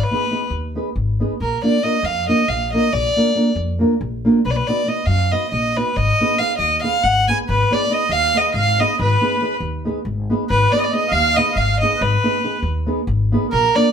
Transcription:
0.03 violin B4
0.11 nylon-string guitar B3 D#4 G#4 B4
0.31 nylon-string guitar B3 D#4 G#4 B4
0.50 upright bass D#2
0.75 nylon-string guitar B3 D#4 G#4 B4
0.96 upright bass G#1
1.20 nylon-string guitar B3 D#4 G#4 B4
1.41 upright bass A#1, violin A#4
1.63 nylon-string guitar A#3 D4 F4 A#4, violin D5
1.83 nylon-string guitar A#3 D4 F4 A#4, violin D#5
2.03 upright bass F2, violin F5
2.28 nylon-string guitar A#3 D4 F4 A#4, violin D#5
2.48 upright bass A#1, violin F5
2.73 nylon-string guitar A#3 D4 F4 A#4, violin D#5
2.92 upright bass A#1, violin D5
3.16 nylon-string guitar A#3 D4 F4 A#4
3.35 nylon-string guitar A#3 D4 F4 A#4
3.55 upright bass F2
3.79 nylon-string guitar A#3 D4 F4 A#4
4.01 upright bass A#1
4.25 nylon-string guitar A#3 D4 F4 A#4
4.45 upright bass B1, violin B4
4.51 violin D5
4.56 violin B4
4.67 nylon-string guitar B3 D#4 F#4 B4, violin D5
4.86 nylon-string guitar B3 D#4 F#4 B4, violin D#5
5.06 upright bass F#2, violin F5
5.31 nylon-string guitar B3 D#4 F#4 B4, violin D#5
5.51 upright bass A#1, violin D#5
5.76 nylon-string guitar B3 D#4 F#4 B4, violin B4
5.96 upright bass G#1, violin D#5
6.21 nylon-string guitar B3 D#4 G#4 B4
6.38 nylon-string guitar B3 D#4 G#4 B4, violin F5
6.58 upright bass D#2, violin D#5
6.83 nylon-string guitar B3 D#4 G#4 B4, violin F5
7.03 upright bass G#1, violin F#5
7.28 nylon-string guitar B3 D#4 G#4 B4, violin G#5
7.48 upright bass G#1, accordion B4, violin B4
7.70 nylon-string guitar B3 D#4 G#4 B4, accordion D5, violin D5
7.90 nylon-string guitar B3 D#4 G#4 B4, accordion D#5, violin D#5
8.09 upright bass D#2, accordion F5, violin F5
8.34 nylon-string guitar B3 D#4 G#4 B4, accordion D#5, violin D#5
8.54 upright bass G#1, violin F5, accordion F5
8.79 nylon-string guitar B3 D#4 G#4 B4, accordion D#5, violin D#5
8.99 upright bass G#1, accordion B4, violin B4
9.21 nylon-string guitar B3 D#4 G#4 B4
9.41 nylon-string guitar B3 D#4 G#4 B4
9.60 upright bass D#2
9.85 nylon-string guitar B3 D#4 G#4 B4
10.05 upright bass G#1
10.30 nylon-string guitar B3 D#4 G#4 B4
10.49 upright bass G#1, accordion B4, violin B4
10.70 nylon-string guitar B3 D#4 G#4 B4, accordion D5, violin D5
10.76 accordion D#5, violin D#5
10.80 accordion D5, violin D5
10.90 nylon-string guitar B3 D#4 G#4 B4, accordion D#5, violin D#5
11.08 upright bass D#2, accordion F5, violin F5
11.34 nylon-string guitar B3 D#4, accordion D#5, violin D#5
11.38 nylon-string guitar G#4 B4
11.52 accordion F5
11.56 upright bass G#1, violin F5
11.77 accordion D#5, violin D#5
11.82 nylon-string guitar B3 D#4 G#4 B4
11.97 accordion B4
12.01 upright bass G#1, violin B4
12.23 nylon-string guitar B3 D#4 G#4 B4
12.43 nylon-string guitar B3 D#4 G#4 B4
12.62 upright bass D#2
12.86 nylon-string guitar B3 D#4 G#4 B4
13.07 upright bass G#1
13.32 nylon-string guitar B3 D#4 G#4 B4
13.50 upright bass A#1, accordion A#4, violin A#4
13.75 nylon-string guitar A#3 D4 F4 A#4, accordion D5, violin D5

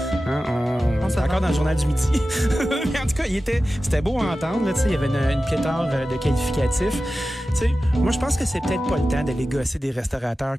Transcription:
Already playing: alto saxophone E5
0.11 upright bass E2, snare, closed hi-hat
0.31 closed hi-hat
0.46 closed hi-hat
0.66 muted upright bass stroke, closed hi-hat
0.76 alto saxophone D5, kick, closed hi-hat
0.80 upright bass D2, alto saxophone C5
1.01 snare, closed hi-hat
1.13 alto saxophone B4, kick, closed hi-hat
1.36 closed hi-hat
1.45 upright bass C2, grand piano C4 E4 F#4, closed hi-hat
1.49 grand piano A4, alto saxophone B4, snare
1.78 alto saxophone B4, closed hi-hat
1.85 alto saxophone A4
2.03 kick, closed hi-hat
2.16 upright bass E2, closed hi-hat
2.38 kick, closed hi-hat
2.48 grand piano C4 E4 F#4 A4, closed hi-hat
2.71 muted upright bass stroke, closed hi-hat
2.84 upright bass F#1, snare, closed hi-hat
3.04 kick, closed hi-hat
3.18 closed hi-hat
3.39 closed hi-hat
3.52 upright bass G1, kick, closed hi-hat
3.74 closed hi-hat
3.85 kick, closed hi-hat
4.08 closed hi-hat
4.19 upright bass B1, alto saxophone A4, snare, closed hi-hat
4.44 alto saxophone B4
4.53 grand piano B3 D4 F#4 A4, closed hi-hat
4.76 alto saxophone C5, kick, closed hi-hat
4.88 upright bass A1, alto saxophone D5, closed hi-hat
5.10 closed hi-hat
5.21 alto saxophone E5, kick, closed hi-hat
5.43 closed hi-hat
5.54 upright bass F#1, grand piano B3 D4 F#4 B4, closed hi-hat
5.58 snare
5.76 closed hi-hat
5.91 alto saxophone B4, closed hi-hat
6.11 closed hi-hat
6.22 upright bass G1, grand piano B3 D4 F#4 A4, kick, closed hi-hat
6.46 snare, closed hi-hat
6.58 kick, closed hi-hat
6.80 closed hi-hat
6.91 upright bass B1, snare, closed hi-hat
7.13 closed hi-hat
7.26 closed hi-hat
7.48 kick, closed hi-hat
7.61 upright bass D2, closed hi-hat
7.82 kick, closed hi-hat
7.92 grand piano B3 D4 F#4 A4 E5, kick, closed hi-hat
8.16 grand piano F#5, closed hi-hat
8.29 upright bass E2, closed hi-hat
8.49 grand piano A5, closed hi-hat
8.62 upright bass F#2, grand piano B3 D4 F#4 B4 G5, snare, closed hi-hat
8.84 snare, closed hi-hat
8.97 upright bass G1, grand piano A3 B3 E4, kick, closed hi-hat
9.31 closed hi-hat
9.54 closed hi-hat

